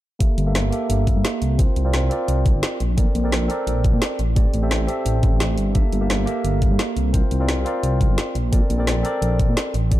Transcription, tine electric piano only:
0.19 A#3 G4 A4 E5
0.46 A#3 G4 A4 E5
0.71 A#3 G4 A4 E5
1.58 C4 F4 A#4 C5
1.85 C4 F4 A#4 D5
2.09 C4 F4 A#4 D5
2.97 C4 A4 A#4 D5
3.24 C4 A4 A#4 D5
3.48 C4 A4 A#4 D5
4.36 C4 G4 A4 D5
4.62 C4 G4 A4 E5
4.87 C4 G4 A4 E5
5.74 A#3 G4 A4 E5
6.01 A#3 G4 A4 E5
6.25 A#3 G4 A4 E5
7.13 C4 F4 A#4 C5
7.40 C4 F4 A#4 D5
7.65 C4 F4 A#4 D5
8.52 C4 A4 A#4 D5
8.78 C4 A4 A#4 D5
9.03 C4 A4 A#4 D5
9.90 C4 G4 A4 D5

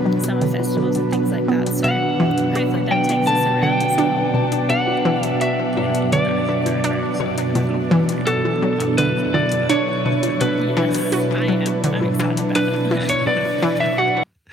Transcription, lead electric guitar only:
1.84 F#5
2.91 G5
3.27 A5
3.63 G5
4.70 F#5
5.25 E5
5.41 E5
6.13 D5
8.27 A4
8.98 B4
9.34 D5
9.70 C#5
10.41 B4
12.56 B4
13.10 C#5
13.27 D5
13.80 E5
13.98 F#5

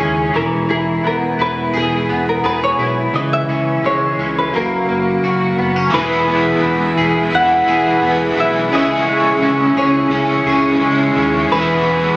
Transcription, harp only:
Already playing: A#4 C#5
0.36 A#4
0.70 G#4
1.07 A#4
1.41 B4
1.77 G#4
2.29 A#4
2.46 B4
2.64 C#5
3.15 D#5
3.33 E5
3.86 C#5
4.38 B4
4.56 A#4
5.94 B4
7.35 F#5
8.40 E5
8.75 D#5
9.78 C#5
11.52 B4

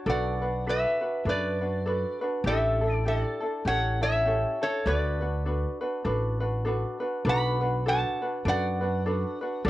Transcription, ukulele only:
0.06 D4 F#4 A4 B4
0.42 D4 F#4 B4
0.66 D4 F#4 A4 B4
1.01 D4 F#4 B4
1.26 D4 F#4 A4 B4
1.61 D4 F#4 B4
1.86 D4 F#4 A4 B4
2.21 D4 F#4 B4
2.46 D4 E4 G4 A4
2.81 D4 E4 A4
3.05 D4 E4 G4 A4
3.40 D4 E4 A4
3.66 C#4 E4 G4 A4
4.01 C#4 E4 A4
4.25 C#4 E4 G4 A4
4.61 C#4 E4 A4
4.86 D4 F#4 A4 B4
5.21 D4 F#4 B4
5.45 D4 F#4 A4 B4
5.81 D4 F#4 B4
6.05 D4 F#4 A4 B4
6.40 D4 F#4 B4
6.65 D4 F#4 A4 B4
7.00 D4 F#4 B4
7.25 D4 F#4 A4 B4
7.61 D4 F#4 B4
7.86 D4 F#4 A4 B4
8.22 D4 F#4 B4
8.45 D4 F#4 A4 B4
8.81 D4 F#4 B4
9.06 D4 F#4 A4 B4
9.41 D4 F#4 B4
9.65 D4 F#4 A4 D5

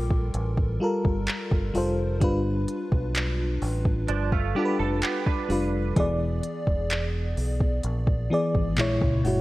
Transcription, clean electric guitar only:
4.09 F3 D4
4.32 A3 F4
4.56 B3 G4
4.79 A4
5.03 B3 G4
5.26 D4 B4

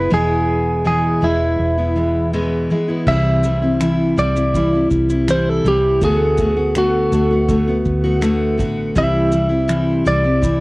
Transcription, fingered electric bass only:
0.12 E1
1.22 E1
1.59 E1
3.07 C2
4.18 C2
4.91 C2
5.64 C2
6.02 D2
7.12 D2
7.85 D2
8.59 A1
8.96 C2
10.06 C2

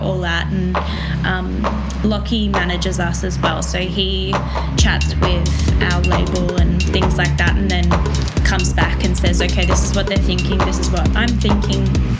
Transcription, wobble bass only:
Already playing: D2
0.98 C2
4.79 D2
5.14 D2
5.59 D2
6.35 A1
6.58 D2
6.94 D2
7.38 D2
8.15 C2
8.37 C2
8.73 C2
9.17 C2
9.94 G1
10.16 C2
10.52 C2
10.97 C2
11.50 G1
11.64 C2
11.95 B1

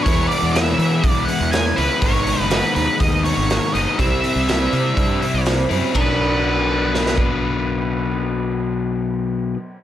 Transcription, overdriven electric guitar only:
0.05 E3 G#3 B3 E4
1.77 E3 G#3 B3 E4
2.01 G#2 D#3 G#3 B3 D#4
3.74 G#2 D#3 G#3 B3 D#4
3.98 C3 G3 C4 E4
5.69 C3 G3 C4 E4
5.93 B2 F#3 B3 D4

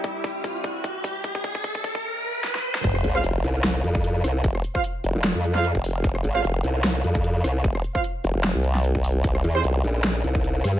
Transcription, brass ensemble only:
3.15 F4 C5 F5
4.75 F4 C5 F5
5.55 F4 C5 F5
6.35 F4 C5 F5
7.95 F4 C5 F5
9.55 C4 G4 C5

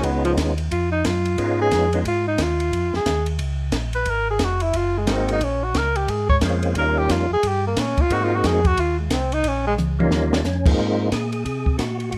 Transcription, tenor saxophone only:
0.04 B3
0.25 F3
0.72 F4
0.92 D#4
1.06 F4
1.61 G#4
2.08 F4
2.28 D#4
2.42 F4
2.96 G#4
3.95 B4
4.10 A#4
4.31 G#4
4.44 F#4
4.63 E4
4.76 F4
4.98 G#3
5.12 C4
5.33 D#4
5.44 C#4
5.64 F#4
5.77 A#4
5.96 G4
6.10 G#4
6.29 C#5
6.78 A#4
6.98 G4
7.11 F4
7.33 G#4
7.48 G4
7.67 A#3
7.80 C#4
8.01 F4
8.13 F#4
8.24 F4
8.35 F#4
8.46 G#4
8.67 F#4
8.80 F4
9.00 G#3
9.13 C4
9.34 D#4
9.48 C#4
9.67 G#3

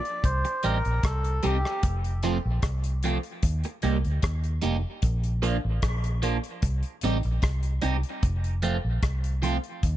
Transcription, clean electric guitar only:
0.45 muted clean electric guitar stroke
0.64 G3 C4 D#4 G4
1.43 G3 C4 D#4 G4
2.23 F3 A3 C4 F4
3.04 F3 A3 C4 F4
3.65 muted clean electric guitar stroke
3.83 G3 A#3 D#4 G4
4.62 G3 A#3 D#4 G4
5.42 F3 A#3 D4 F4
6.22 F3 A#3 D4 F4
7.04 G3 C4 D#4 G4
7.82 G3 C4 D#4 G4
8.63 F3 A3 C4 F4
9.42 F3 A3 C4 F4

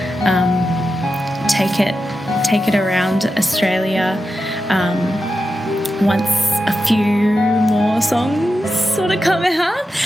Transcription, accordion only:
Already playing: E3 B3 G#4
1.02 C#4 B4
3.50 D#3 A#3 G#4
4.82 G4
6.08 D#3 B3 G#4
8.64 G#2 E3 C#4

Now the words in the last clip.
um, take it take it around Australia um, once a few more songs sort of come out,